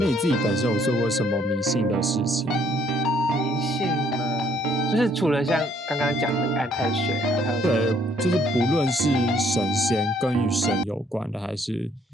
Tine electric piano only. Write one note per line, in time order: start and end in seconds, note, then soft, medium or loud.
0.30 1.23 C3 medium
0.30 1.23 A#3 medium
0.30 1.23 D4 medium
0.30 1.23 D#4 medium
0.30 1.23 G4 medium
1.66 1.90 C3 medium
1.66 1.90 A#3 medium
1.66 1.90 D4 medium
1.66 1.90 D#4 medium
1.66 1.90 F4 medium
1.93 2.40 C3 medium
1.93 2.40 A#3 medium
1.93 2.40 D4 medium
1.93 2.40 D#4 medium
1.93 2.40 G4 loud
2.48 2.82 C3 medium
2.48 2.82 A#3 medium
2.48 2.82 D4 medium
2.48 2.82 D#4 medium
2.48 2.82 G4 medium
2.88 3.23 C3 medium
2.88 3.23 A#3 medium
2.88 3.23 D4 medium
2.88 3.23 D#4 medium
2.88 3.23 G4 medium
3.29 3.76 C3 medium
3.29 3.76 A#3 medium
3.29 3.76 D4 medium
3.29 3.76 D#4 medium
3.29 3.76 G4 loud
3.83 4.53 C3 medium
3.83 4.53 A#3 medium
3.83 4.53 D4 medium
3.83 4.53 D#4 medium
3.83 4.53 G4 medium
4.65 5.57 C3 medium
4.65 5.57 A#3 medium
4.65 5.57 D4 medium
4.65 5.57 D#4 medium
4.65 5.57 A4 medium
6.00 6.24 C3 medium
6.00 6.24 A#3 medium
6.00 6.23 D4 medium
6.00 6.24 D#4 medium
6.00 6.24 G4 medium
6.28 6.55 C3 medium
6.28 6.55 A#3 medium
6.28 6.55 D4 medium
6.28 6.55 D#4 medium
6.28 6.55 A4 loud
6.82 7.17 G#2 medium
6.82 7.17 A#3 medium
6.82 7.17 C4 medium
6.82 7.17 D#4 medium
6.82 7.17 F#4 medium
7.23 7.57 G#2 medium
7.23 7.57 A#3 medium
7.23 7.57 C4 medium
7.23 7.58 D#4 medium
7.23 7.58 F4 medium
7.64 8.10 G#2 medium
7.64 8.10 A#3 medium
7.64 8.10 C4 medium
7.64 8.10 D#4 medium
7.64 8.10 F#4 loud
8.18 8.72 G#2 medium
8.18 8.72 A#3 medium
8.18 8.72 C4 medium
8.18 8.72 D#4 medium
8.18 8.72 F#4 medium
8.99 9.92 G2 medium
8.99 9.92 A#3 medium
8.99 9.92 B3 medium
8.99 9.92 D4 medium
8.99 9.92 F4 medium
10.35 10.58 G2 medium
10.35 10.58 A#3 medium
10.35 10.58 B3 medium
10.35 10.58 D4 medium
10.35 10.58 F4 loud
10.62 10.83 G2 medium
10.62 10.83 A#3 medium
10.62 10.83 B3 medium
10.62 10.83 D4 medium
10.62 10.83 F4 medium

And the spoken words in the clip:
那你自己本身有做过什么迷信的事情吗？迷信吗？就是除了像刚刚讲那个安太水啊，还有对，就是不论是神仙跟与神有关的，还是